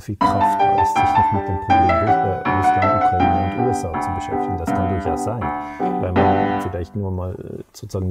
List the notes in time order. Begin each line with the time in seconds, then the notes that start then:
0.21 G2 B3 B5
0.41 A5
0.59 G3 D4 G4 G5
0.78 A5
0.95 D2 G5
1.15 A5
1.34 G3 D4 G4
1.70 A2 C#4 G5
1.89 E5
2.07 E3 C#4 G4 F#5
2.45 D2 F#3
2.64 F#5
2.82 D3 C4 A4 E5
3.01 F#5
3.20 G2 B3 G5
3.57 D3 B3 G4
3.94 D2
4.31 D3 B3 G4
4.67 G2 B3
5.04 D3 B3 G4
5.41 D2
5.79 D3 B3 G4
6.16 G2 D3 B3 D4 G4 B4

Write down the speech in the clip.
viel Kraft da ist, sich noch mit dem Problem Russ äh, Russland, Ukraine und USA zu beschäftigen. Das kann durchaus sein, mhm. weil man vielleicht nur mal äh, sozusagen